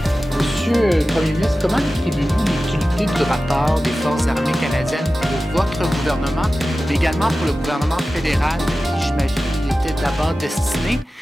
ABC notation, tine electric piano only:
X:1
M:4/4
L:1/16
Q:1/4=174
K:Fdor
V:1 name="Tine electric piano"
[A,DFGc]2 z [A,DFGd]12- [A,DFGd] | [A,DFGc]3 [A,DFGc]6- [A,DFGc] [A,DFGc]4 [A,DFGc]2 | [B,EFAc]2 z [B,EFAd]12- [B,EFAd] | [B,EFAc]3 [B,EFAc]8 [B,EFAc] z4 |
[B,EFAc]2 z [B,EFAe]12- [B,EFAe] | [B,EFAc]3 [B,EFAc]8 [B,EFAc] z4 | [A,DFGc]2 z [A,DFGd]12- [A,DFGd] | [A,DFGc]3 [G,A,DFc]8 [A,DFGc] z4 |]